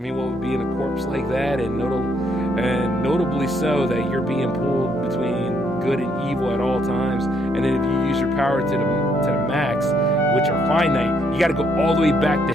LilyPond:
<<
  \new Staff \with { instrumentName = "Trumpet" } { \time 6/8 \key c \major \tempo 4. = 57 e'8 g'8 b'8 a'8 g'8 g'8 | a'4. f'4. | d'8 f'8 a'8 g'8 f'8 f'8 | g'4 r8 e'4. |
\key g \major b'4 e''8 d''4 fis''8 | e''4 d''8 e''4 c''8 | }
  \new Staff \with { instrumentName = "Flugelhorn" } { \time 6/8 \key c \major c'2.~ | c'2. | d'2. | c'2. |
\key g \major d'4. d'4. | c'4. c'4. | }
  \new Staff \with { instrumentName = "French horn" } { \clef bass \time 6/8 \key c \major g2. | a2.~ | a4. g4.~ | g2. |
\key g \major g4. g4. | g4. g4. | }
  \new Staff \with { instrumentName = "Trombone" } { \clef bass \time 6/8 \key c \major e2. | f2.~ | f2. | e2. |
\key g \major d4. d4. | e4. e4. | }
  \new Staff \with { instrumentName = "Tuba" } { \clef bass \time 6/8 \key c \major c,2.~ | c,2. | b,,2. | c,2. |
\key g \major b,,2. | c,2. | }
>>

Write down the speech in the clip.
mean, what would be in a corpse like that, and and notably so that you're being pulled between good and evil at all times, and then if you use your power to the to the max, which are finite, you got to go all the way back to